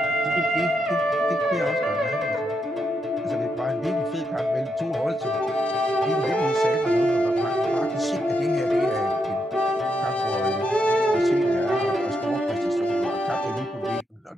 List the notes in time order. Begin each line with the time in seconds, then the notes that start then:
Already playing: F5
0.04 D3 A3
0.31 D3 A3
0.44 D3 A3
0.58 D3 A3
0.85 D3 A3 D5
0.99 D3 A3
1.12 D3 A3
1.40 D3 A3 C5
1.53 D3 A3
1.66 D3 A3
1.81 D5 F5
1.94 D3 A3
1.99 C5
2.08 D3 A3
2.12 D5
2.21 D3 A3 C5
2.37 A4
2.49 D3 A3
2.63 D3 A3 D4
2.72 F4
2.76 D3 A3
2.81 D4
2.89 F4
2.96 D4
3.03 D3 A3 F4
3.13 D3 D4
3.17 A3 F4
3.28 D3 A3 D4
3.36 F4
3.44 D4
3.53 F4
3.57 D3 A3 D4
3.69 D3 A3 F4
3.78 D4
3.83 D3 A3
4.11 D3 A3
4.24 D3 A3
4.38 D3 A3
4.65 D3 A3
4.79 D3 A3
4.93 D3 A3
5.20 D3 A3 G4 G5
5.33 D3 A3
5.41 A5
5.47 D3 A3 G4 G5
5.73 D3 A3
5.87 D3 A3
6.01 D3 A3 G5 A5
6.24 C5
6.28 D3 A3 A5
6.33 A4
6.41 D3 A3
6.55 D3 A3
6.82 D3 A3 F4 F5
6.96 D3 A3
7.08 D3 A3
7.36 D3 A3 G5
7.40 G4
7.50 D3 A3
7.63 D3 A3 F4 F5
7.81 D4
7.90 D3 A3 D5
7.94 D4
8.02 D3 A3
8.15 D3 A3
8.20 F4 G5
8.25 F5
8.42 D3 A3
8.47 F5
8.57 D3 A3
8.70 D3 A3 G4
8.75 G5
8.96 D3 A3
9.10 D3 A3
9.24 D3 A3
9.51 D3 A3 G4
9.55 G5
9.65 D3 A3
9.79 C3 G3 G4 G5
10.06 C3 G3
10.19 C3 G3
10.33 C3 G3
10.60 C3 G3 A4 A5
10.73 C3 G3
10.87 C3 G3
11.13 C3 G3 F4 F5
11.27 C3 G3
11.41 C3 G3 F5
11.67 C3 G3 G4 A5
11.75 G5
11.80 C3 G3
11.94 G3 D4 F4 F5
12.08 D4
12.22 G3 D4
12.27 D5
12.35 G3 D4
12.48 G3 D4 F4
12.53 F5
12.76 G3 D4 F5
12.89 G3 D4
13.02 G3 D4 G4 A5
13.09 G5
13.30 G3 D4 A5
13.43 G3 D4
13.57 G3 D4
13.82 G3 D4 G4
13.86 G5
13.97 G3 D4